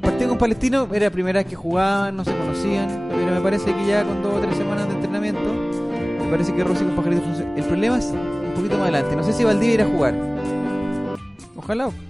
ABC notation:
X:1
M:4/4
L:1/16
Q:1/4=108
K:F
V:1 name="Steel-string acoustic guitar"
[C,G,CEG]2 [C,G,]2 z2 [C,G,]2 z2 [C,G,]2 [C,G,]2 [C,G,]2 | [F,CFA]3 [CFA]3 [F,CFA]4 [F,CFA]2 [F,CFA]3 [CFA] | [B,,D,F,B,DB]3 [F,B,DB]3 [F,B,DB]4 [F,B,DB]2 [F,B,DB]3 [F,B,DB] | [D,F,DFA]3 [DFA]3 [F,DFA]4 [F,DFA]2 [F,DFA]2 [G,,D,G,=B,D=B]2- |
[G,,D,G,=B,D=B]3 [G,B,DB]3 [G,B,DB]4 [G,B,DB]2 [G,B,DB]3 [G,B,DB] |]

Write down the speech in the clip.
partido con Palestino era la primera vez que jugaban, no se conocían, pero me parece que ya con dos o tres semanas de entrenamiento, me parece que Rossi con Pajarito funcionan. El problema es un poquito más adelante. No sé si Valdivia irá a jugar. Ojalá.